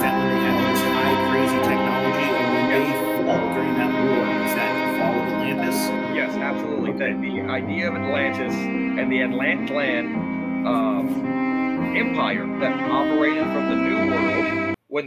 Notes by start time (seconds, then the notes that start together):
Already playing: C5
0.00 C2 C3 G3 C4 E4 G5
0.16 G3 E4
0.30 E4 C5
0.44 G2 C4
0.70 G3 C5
0.83 C4 E4 C5
0.97 G2 E4
1.08 A#5
1.23 G3 C4
1.36 E4 C5
1.50 G2 G4
1.62 C2 C4 D#4 G#4 C5 G#5
1.77 C4 C5
1.90 D#4 C5 G#5
2.04 C3 G#4
2.32 C4 G#5
2.45 D#4 G#4 C5 G5
2.59 C3 C5
2.87 C4 G#4
3.00 D#4 C5 G#5
3.13 C3 D#5
3.27 F2 C3 G#3 D#4 F4 F5
3.41 G#3 G#4
3.55 D#4 C5 D#5
3.68 C3 F4
3.96 G#3 D#5
4.10 D#4 F4 C5
4.23 C3 G#4
4.52 G#3 F4
4.67 D#4 C5 D#5
4.82 C3 C5
4.98 F2 F4 G5
5.13 G#3 G#4
5.28 D#4 C5 D#5
5.43 C3 F4
5.58 C3 G#3 D#4 F5
5.74 G#3 D#5
5.88 D#4 F4 C5
6.03 C3 G#4
6.17 G#3
6.33 G#3 F4
6.48 D#4 C5 D#5
6.62 C3 C5
6.77 C2 G3 C4 E4 C5
7.06 C4
7.34 G2
7.63 G#2
7.87 G2 C4
8.18 E4
8.45 C2 A#3 D#4
8.74 C4
9.01 C3 G#3
9.29 C#3
9.57 C3 A#3
9.86 D#4
10.14 F2 G#3 C4 C5
10.42 C4
10.70 C3
10.97 C#3
11.24 C3 C4
11.51 D#4
11.76 F2 A#3
12.05 C4
12.31 C3 G#3
12.58 C#3 C4
12.85 C3 D#4
13.13 D#4
13.39 C2 E4 G4
13.67 C4
13.96 G2
14.23 G#2
14.51 G2